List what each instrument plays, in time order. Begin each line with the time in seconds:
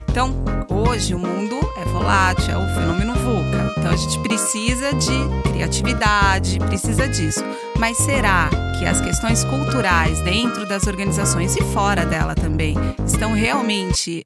0.08 analog synth bass F1, kick, closed hi-hat
0.31 closed hi-hat
0.46 clean electric guitar G#3 C4 D#4, closed hi-hat
0.69 analog synth bass G#1, closed hi-hat
0.85 harmonica G#4, kick, cross-stick, closed hi-hat
1.08 closed hi-hat
1.23 clean electric guitar G#3 C4 D#4, harmonica A#4, closed hi-hat
1.46 closed hi-hat
1.62 harmonica C5, kick, closed hi-hat
1.85 analog synth bass G#1, closed hi-hat
2.00 analog synth bass F1, clean electric guitar G#3 C4 D#4, closed hi-hat
2.23 closed hi-hat
2.38 analog synth bass F1, harmonica F5, kick, cross-stick, closed hi-hat
2.61 closed hi-hat
2.76 clean electric guitar G#3 C4 D#4, open hi-hat
2.99 kick, closed hi-hat
3.15 analog synth bass C2, harmonica D#5, kick, closed hi-hat
3.38 closed hi-hat
3.53 clean electric guitar G3 A#3 D#4, closed hi-hat
3.76 analog synth bass D#2, closed hi-hat
3.92 harmonica C5, kick, cross-stick, closed hi-hat
4.15 closed hi-hat
4.29 clean electric guitar G3 A#3 D#4, closed hi-hat
4.52 closed hi-hat
4.68 harmonica C5, kick, closed hi-hat
4.91 analog synth bass D#2, closed hi-hat
5.07 analog synth bass C2, clean electric guitar G3 A#3 D#4, closed hi-hat
5.29 harmonica A#4, closed hi-hat
5.44 analog synth bass C2, kick, cross-stick, closed hi-hat
5.67 closed hi-hat
5.83 clean electric guitar G3 A#3 D#4, cross-stick, open hi-hat
6.06 kick, closed hi-hat
6.22 analog synth bass F1, kick, closed hi-hat
6.45 closed hi-hat
6.60 clean electric guitar G#3 C4 D#4, closed hi-hat
6.82 analog synth bass G#1, closed hi-hat
6.98 harmonica G#4, kick, cross-stick, closed hi-hat
7.21 closed hi-hat
7.36 clean electric guitar G#3 C4 D#4, harmonica A#4, closed hi-hat
7.59 closed hi-hat
7.75 harmonica C5, kick, closed hi-hat
7.99 analog synth bass G#1, closed hi-hat
8.13 analog synth bass F1, clean electric guitar G#3 C4 D#4, closed hi-hat
8.36 closed hi-hat
8.51 analog synth bass F1, harmonica F5, kick, cross-stick, closed hi-hat
8.74 closed hi-hat
8.91 clean electric guitar G#3 C4 D#4, cross-stick, open hi-hat
9.13 kick, closed hi-hat
9.29 analog synth bass C2, harmonica D#5, kick, closed hi-hat
9.52 closed hi-hat
9.67 clean electric guitar G3 A#3 D#4, closed hi-hat
9.89 analog synth bass D#2, closed hi-hat
10.05 harmonica D#5, kick, cross-stick, closed hi-hat
10.29 closed hi-hat
10.44 clean electric guitar G3 A#3 D#4, closed hi-hat
10.66 closed hi-hat
10.78 harmonica C#5, closed hi-hat
10.83 harmonica C5, kick
11.05 analog synth bass D#2, closed hi-hat
11.21 analog synth bass C2, clean electric guitar G3 A#3 D#4, closed hi-hat
11.44 harmonica A#4, closed hi-hat
11.59 analog synth bass C2, kick, cross-stick, closed hi-hat
11.82 closed hi-hat
11.98 clean electric guitar G3 A#3 D#4, open hi-hat
12.21 kick, closed hi-hat
12.37 analog synth bass F1, kick, closed hi-hat
12.59 closed hi-hat
12.75 clean electric guitar G#3 C4 D#4, closed hi-hat
12.97 analog synth bass G#1, closed hi-hat
13.14 harmonica G#4, kick, cross-stick, closed hi-hat
13.36 closed hi-hat
13.52 clean electric guitar G#3 C4 D#4, harmonica A#4, closed hi-hat
13.74 closed hi-hat
13.90 kick, closed hi-hat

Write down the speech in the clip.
Então, Hoje o mundo é volátil, é o fenômeno VUCA. Então a gente precisa de criatividade, precisa disso. Mas será que as questões culturais dentro das organizações e fora dela também estão realmente